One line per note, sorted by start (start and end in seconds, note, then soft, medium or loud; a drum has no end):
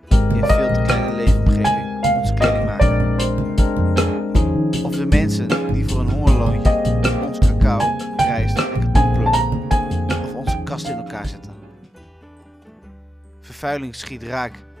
0.11 0.42 G#1 medium
0.11 0.41 G#3 medium
0.11 0.42 C4 medium
0.11 0.42 G4 medium
0.11 0.42 A#4 medium
0.11 kick medium
0.11 closed hi-hat medium
0.31 muted conga soft
0.31 high conga medium
0.43 0.50 D5 medium
0.49 1.69 G#3 medium
0.49 1.69 C4 medium
0.49 1.70 G4 medium
0.49 1.70 A#4 medium
0.49 1.69 D#5 loud
0.49 kick medium
0.49 closed hi-hat medium
0.69 1.00 A#1 medium
0.69 high conga medium
0.88 1.08 A#3 medium
0.88 1.08 C4 medium
0.88 1.08 G4 medium
0.88 cross-stick medium
0.88 closed hi-hat medium
0.88 muted conga soft
1.08 muted conga soft
1.27 1.42 G#1 medium
1.27 kick medium
1.27 closed hi-hat medium
1.27 high conga soft
1.27 low conga medium
1.47 1.62 G#2 medium
1.47 kick medium
1.64 2.05 G#5 medium
1.64 closed hi-hat medium
1.64 muted conga soft
1.64 high conga medium
2.03 2.43 F5 medium
2.03 muted fingered electric bass stroke soft
2.03 closed hi-hat medium
2.03 high conga medium
2.25 2.69 G#1 medium
2.41 2.62 A#3 medium
2.41 2.62 C4 medium
2.41 2.62 G4 medium
2.41 2.82 D#5 medium
2.41 cross-stick medium
2.41 closed hi-hat medium
2.61 high conga soft
2.79 3.41 A#1 medium
2.79 3.43 G#3 medium
2.79 3.43 C4 medium
2.79 3.43 D4 medium
2.79 3.44 A#4 medium
2.79 3.20 D5 medium
2.79 kick medium
2.79 closed hi-hat medium
3.00 low conga medium
3.18 5.84 C5 medium
3.18 closed hi-hat medium
3.38 high conga medium
3.58 4.35 G#3 medium
3.58 4.35 C4 medium
3.58 4.36 D4 medium
3.58 4.36 A#4 medium
3.58 kick medium
3.58 closed hi-hat medium
3.77 4.08 F2 medium
3.77 high conga medium
3.96 4.16 C4 medium
3.96 4.16 D4 medium
3.96 4.16 G#4 medium
3.96 cross-stick loud
3.96 closed hi-hat medium
4.35 4.50 D#2 medium
4.35 5.58 F3 medium
4.35 5.58 C#4 medium
4.35 5.58 D#4 medium
4.35 5.59 G#4 medium
4.35 kick medium
4.35 closed hi-hat medium
4.35 high conga soft
4.35 low conga medium
4.55 4.70 D#3 medium
4.73 closed hi-hat medium
4.73 high conga medium
4.93 cross-stick soft
4.93 closed hi-hat soft
4.93 muted conga soft
5.12 5.42 G#2 medium
5.12 kick medium
5.12 closed hi-hat medium
5.12 high conga medium
5.50 5.69 C#4 medium
5.50 5.69 F4 medium
5.50 5.70 G#4 medium
5.50 cross-stick medium
5.50 closed hi-hat medium
5.50 muted conga soft
5.69 5.85 G#1 medium
5.69 muted conga soft
5.69 high conga soft
5.88 6.19 G1 medium
5.88 closed hi-hat medium
6.08 cross-stick soft
6.08 low conga medium
6.26 6.57 G#1 medium
6.26 6.56 G3 medium
6.26 6.56 A#3 medium
6.26 6.57 C4 medium
6.26 6.57 G#4 medium
6.26 kick medium
6.26 closed hi-hat medium
6.26 muted conga soft
6.46 muted conga soft
6.46 high conga medium
6.65 7.84 A#3 medium
6.65 7.84 C4 medium
6.65 7.83 G4 medium
6.65 7.84 G#4 medium
6.65 7.84 D#5 medium
6.65 kick medium
6.65 closed hi-hat medium
6.85 7.15 A#1 medium
6.85 closed hi-hat soft
6.85 high conga medium
7.03 7.22 A#3 medium
7.03 7.23 C4 medium
7.03 7.23 G4 medium
7.03 cross-stick medium
7.03 closed hi-hat medium
7.23 muted conga soft
7.42 7.57 G#1 medium
7.42 kick medium
7.42 closed hi-hat medium
7.42 high conga soft
7.42 low conga medium
7.61 7.76 G#2 medium
7.61 kick medium
7.80 8.20 G#5 medium
7.80 closed hi-hat medium
7.80 high conga medium
7.99 cross-stick soft
7.99 closed hi-hat soft
8.19 8.97 G5 medium
8.19 muted fingered electric bass stroke soft
8.19 closed hi-hat medium
8.19 high conga medium
8.38 8.52 G#1 medium
8.56 8.75 A#3 medium
8.56 8.75 C4 medium
8.56 8.76 G4 medium
8.56 cross-stick medium
8.56 closed hi-hat medium
8.76 8.91 A#1 medium
8.76 muted conga soft
8.76 high conga soft
8.94 9.54 A#1 medium
8.94 9.56 D3 medium
8.94 9.56 A#3 medium
8.94 9.56 C4 medium
8.94 9.56 G#4 medium
8.94 9.27 G#5 medium
8.94 kick medium
8.94 closed hi-hat medium
9.14 low conga medium
9.26 9.33 A5 medium
9.33 9.73 A#5 medium
9.33 closed hi-hat medium
9.52 muted conga soft
9.52 high conga medium
9.71 10.47 D3 medium
9.71 10.47 A#3 medium
9.71 10.48 C4 medium
9.71 10.47 G#4 medium
9.71 10.50 G#5 medium
9.71 kick medium
9.71 closed hi-hat medium
9.90 10.20 F2 medium
9.90 closed hi-hat soft
9.90 high conga medium
10.09 10.28 C4 medium
10.09 10.28 D4 medium
10.09 10.29 G#4 medium
10.09 cross-stick medium
10.09 closed hi-hat medium
10.09 muted conga soft
10.29 muted conga soft
10.47 10.63 D#2 medium
10.47 11.69 F3 medium
10.47 11.69 C#4 medium
10.47 11.70 D#4 medium
10.47 11.70 G#4 medium
10.47 10.56 G5 medium
10.47 kick medium
10.47 closed hi-hat medium
10.47 high conga soft
10.47 low conga medium
10.68 10.82 D#3 medium
10.85 11.96 F5 medium
10.85 closed hi-hat medium
10.85 high conga medium
11.06 cross-stick soft
11.24 muted fingered electric bass stroke soft
11.24 kick medium
11.24 closed hi-hat medium
11.24 high conga medium
11.44 11.88 G#2 medium
11.62 11.81 C#4 medium
11.62 11.81 F4 medium
11.62 11.82 G#4 medium
11.81 snare medium
11.81 high conga soft
12.01 12.30 G#1 medium
12.01 snare medium
12.20 snare medium
12.20 low conga medium